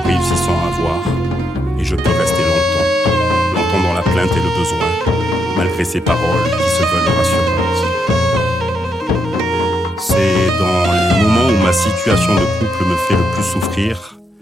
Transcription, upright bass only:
\new Staff \with { instrumentName = "Upright bass" } { \clef bass \time 4/4 \tempo 4 = 120 f,,2 f,,4 c,4 | f,2 f,2 | f,8 f,4. f,2 | f,2 f,2 |
f,8 f,4. f,2 | f,2 f,2 | f,8 f,4. f,2 | }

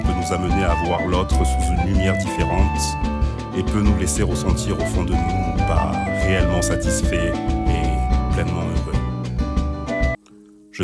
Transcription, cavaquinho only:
\new Staff \with { instrumentName = "Cavaquinho" } { \time 4/4 \key g \major \tempo 4 = 94 <d' g' b' d''>16 <g' b' d''>8 <g' b' d''>8 <g' b' d''>16 <d' g' b' d''>16 <g' b' d''>16 <e' b' c'' e''>16 <b' c'' e''>16 r16 <b' c'' e''>8 <b' c'' e''>16 <e' b' c'' e''>16 <b' c'' e''>16 | <fis' a' c'' d''>16 <a' c'' d''>8 <a' c'' d''>8 <a' c'' d''>16 <fis' a' c'' d''>16 <a' c'' d''>16 <fis' a' c'' d''>16 <a' c'' d''>16 r16 <a' c'' d''>8 <a' c'' d''>16 <fis' a' c'' d''>16 <a' c'' d''>16 | <d' g' b' d''>16 <g' b' d''>8 <g' b' d''>8 <g' b' d''>16 <d' g' b' d''>16 <g' b' d''>16 <d' a' d'' e''>16 <a' d'' e''>16 r16 <a' d'' e''>8 <a' d'' e''>16 <d' a' d'' e''>16 <a' d'' e''>16 | <d' a' b' d''>16 <a' b' d''>8 <a' b' d''>8 <a' b' d''>16 <d' a' b' d''>16 <a' b' d''>16 <d' g' b' d''>16 <g' b' d''>16 r16 <g' b' d''>8 <g' b' d''>16 <d' g' b' d''>16 <g' b' d''>16 | }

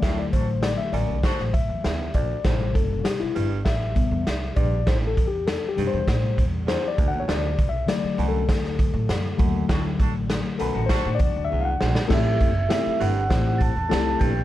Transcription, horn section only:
\new Staff \with { instrumentName = "Horn section" } { \time 4/4 \key a \dorian \tempo 4 = 100 <d' fis' a'>16 r16 <d' fis' a'>16 r4 r16 <d' fis' a'>8 r4. | r1 | r1 | r1 |
<d' fis' a'>16 r16 <d' fis' a'>16 r4 r16 <d' fis' a'>8 r4. | r1 | }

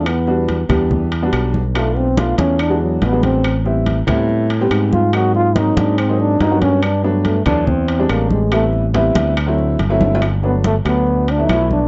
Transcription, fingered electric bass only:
\new Staff \with { instrumentName = "Fingered electric bass" } { \clef bass \time 4/4 \key g \major \tempo 4 = 142 e,4. e,4. b,,4~ | b,,4. e,4. a,,4~ | a,,4. a,4. aes,4~ | aes,4. aes,4. g,4~ |
g,4. e,4. a,,4~ | a,,4. d,4. g,,4~ | g,,4. d,4. b,,4 | }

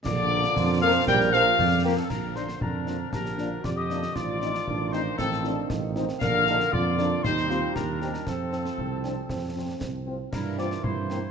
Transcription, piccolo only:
\new Staff \with { instrumentName = "Piccolo" } { \time 2/4 \key bes \major \tempo 4 = 117 d'''4. f'''8 | g'''8 f'''4 g''16 a''16 | bes''8 c'''8 bes''4 | bes''4 d'''16 ees'''8. |
d'''4. c'''8 | a''4 r4 | f'''4 d'''4 | c'''4 bes''4 |
a''2~ | a''4 r4 | bes''8 d'''8 c'''4 | }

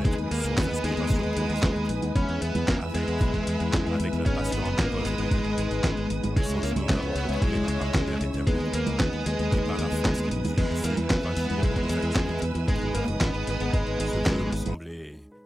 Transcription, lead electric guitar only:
\new Staff \with { instrumentName = "Lead electric guitar" } { \time 4/4 \key gis \minor \tempo 4 = 114 <gis gis'>8 <ais ais'>8 <b b'>8 <gis gis'>2 r8 | <cis' cis''>8 <b b'>8 <ais ais'>8 <gis gis'>2 r8 | <cis' cis''>8 <b b'>8 <ais ais'>8 <gis gis'>2 r8 | <gis gis'>8 <ais ais'>8 <b b'>4 <gis gis'>8 <gis gis'>4 r8 |
<gis gis'>8 <ais ais'>8 <b b'>8 <gis gis'>2 r8 | <gis gis'>8 <ais ais'>8 <b b'>4 <gis gis'>8 <gis gis'>4 r8 | <gis gis'>8 <ais ais'>8 <b b'>4 <gis gis'>8 <gis gis'>4 r8 | }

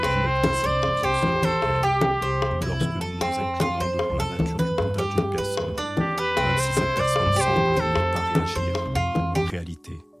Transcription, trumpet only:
\new Staff \with { instrumentName = "Trumpet" } { \time 4/4 \key c \major \tempo 4 = 151 b'8 c''4 d''4 c''4 a'8~ | a'8 g'2 r4. | r1 | r2. g'8 b'8~ |
b'8 c''4 d''4 c''4 a'8~ | a'4. r2 r8 | }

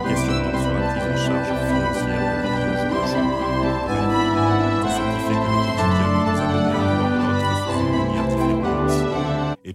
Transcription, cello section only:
\new Staff \with { instrumentName = "Cello section" } { \clef bass \time 4/4 \key g \major \tempo 4 = 126 c4 c4 c4 c4 | b,4 b,4 c4 c4 | gis,4 gis,4 a,4 a,4 | fis,4 fis,4 g,4 g,4 |
c4 c4 d4 d4 | }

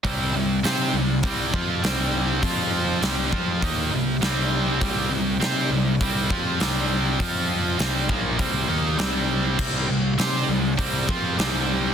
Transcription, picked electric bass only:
\new Staff \with { instrumentName = "Picked electric bass" } { \clef bass \time 4/4 \key f \major \tempo 4 = 101 c,8 c,8 c8 c,8 c,8 f,8 c,4 | f,4 c,8 f,8 ees,8 c,8 c,4 | c,8 c,8 c8 c,8 c,8 f,8 c,4 | f,4 c,8 bes,,8 c,8 ees,8 c,4 |
c,8 c,8 c8 c,8 c,8 f,8 c,4 | }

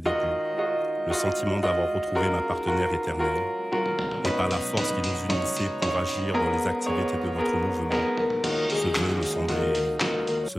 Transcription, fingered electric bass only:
\new Staff \with { instrumentName = "Fingered electric bass" } { \clef bass \time 4/4 \key ees \minor \tempo 4 = 114 r1 | r1 | b,,8 b,,8 b,,8 b,,8 b,,8 cis,8 b,,8 g,,8 | r1 |
ees,8 ees,8 ees,8 ees,8 ees,8 ees,8 ees,8 ees,8 | }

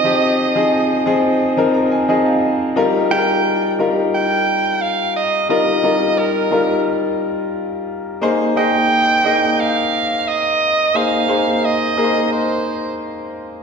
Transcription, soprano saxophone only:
\new Staff \with { instrumentName = "Soprano saxophone" } { \time 4/4 \key ees \major \tempo 4 = 88 ees''2. r4 | r8 g''4 r8 g''4 f''8 ees''8 | ees''4 bes'4 r2 | r8 g''4. f''4 ees''4 |
f''4 ees''4 c''4 r4 | }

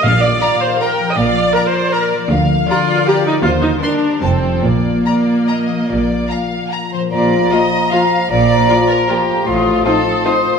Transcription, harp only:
\new Staff \with { instrumentName = "Harp" } { \time 3/4 \key bes \major \tempo 4 = 153 << { r2. | r2. | r2. | r2. |
r2. | r2. | <bes, bes f' d''>2.~ | <bes, bes f' d''>2. |
<a, c' f' ees''>2. | } \\ { <bes, bes bes'>8 bes8 f'8 bes'8 f'8 f8 | bes,8 bes8 f'8 bes'4 f8 | d8 bes8 f'8 bes'8 f'8 d'8 | ees8 g8 g'4 f8 <f' ees''>8 |
bes,8 bes8 f'8 d''8 f'8 f8 | bes,8 bes8 f'8 d''4 f8~ | f2.~ | f2.~ |
f2. | } >> }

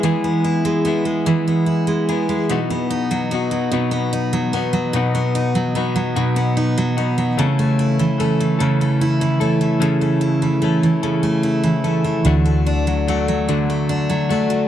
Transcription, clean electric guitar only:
\new Staff \with { instrumentName = "Clean electric guitar" } { \time 6/8 \key a \lydian \tempo 4. = 49 <e b e' gis'>4 <e b e' gis'>8 <e b e' gis'>4 <b e' gis'>8 | <b, fis b dis' fis'>4 <fis b dis' fis'>8 <b, fis b dis' fis'>4 <b dis' fis'>8 | <b, fis b dis' fis'>4 <fis b dis' fis'>8 <b, fis b dis' fis'>4 <b dis' fis'>8 | <cis e a cis' a'>4 <e a cis' a'>8 <cis e a cis' a'>4 <a cis' a'>8 |
<cis e a cis' a'>4 <e a cis' a'>8 <cis e a cis' a'>4 <a cis' a'>8 | <d fis a d' fis'>4 <fis a d' fis'>8 <d fis a d' fis'>4 <a d' fis'>8 | }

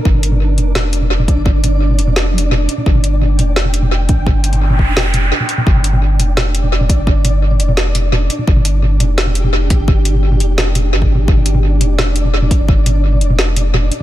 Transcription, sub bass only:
\new Staff \with { instrumentName = "Sub bass" } { \clef bass \time 4/4 \key c \dorian \tempo 4 = 171 g,,4. f,,2 r16 g,,16~ | g,,4. f,,2 r8 | g,,4. f,,2 r16 g,,16~ | g,,4. f,,4. r4 |
g,,4. f,,2 r16 g,,16~ | g,,4. f,,2 r8 | g,,4. f,,2 r16 g,,16~ | g,,4. f,,4. g,,4 |
g,,4. f,,2 r16 g,,16~ | g,,4. f,,2 r8 | }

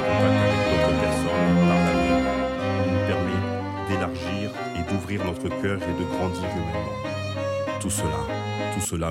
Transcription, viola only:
\new Staff \with { instrumentName = "Viola" } { \time 2/4 \key c \minor \tempo 4 = 96 c'2 | c'2~ | c'4 b8 r8 | ees'8 ees'8 d'8 d'8 |
c'8 c'8 c'8 c'8 | c'8 c'8 des'8 des'8 | c'8 c'8 c'8 c'8 | }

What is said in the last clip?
contact avec d'autres personnes et par là même, il nous permet d'élargir et d'ouvrir notre cœur et de grandir humainement. Tout cela, tout cela